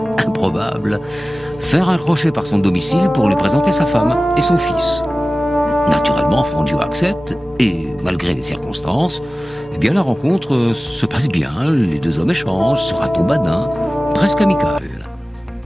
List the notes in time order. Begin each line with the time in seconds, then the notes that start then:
Already playing: D3 A3
2.90 C4
3.18 C#4
3.36 D4
3.96 F4
4.72 E4
4.95 E4
5.06 D4
11.53 D3
12.59 E4
13.75 E4
13.87 D4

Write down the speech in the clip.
improbable, faire un crochet par son domicile pour lui présenter sa femme et son fils. Naturellement, Fangio accepte, et malgré les circonstances, eh la rencontre se passe bien, les deux hommes échangent sur un ton badin, presque amical.